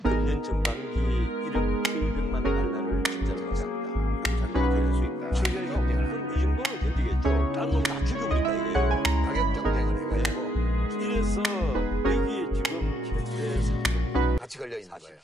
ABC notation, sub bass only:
X:1
M:4/4
L:1/16
Q:1/4=100
K:G#m
V:1 name="Sub bass" clef=bass
G,,,3 G,,,2 z A,,,3 z F,,,2 z G,,, E,,, ^E,,, | F,,,2 z F,,, z G,,, z F,,, z2 G,,,2 A,,,2 B,,,2- | B,,,3 B,,,2 z B,,,3 z C,,2 z B,,, B,,, =C,, | C,,2 z C,, z B,,, z C,, z2 B,,,2 C,,2 =G,,,2 |
G,,,3 G,,,2 z A,,,3 z F,,,2 z G,,, E,,, ^E,,, | F,,,2 z F,,, z G,,, z F,,, z2 G,,,2 A,,,2 B,,,2 |]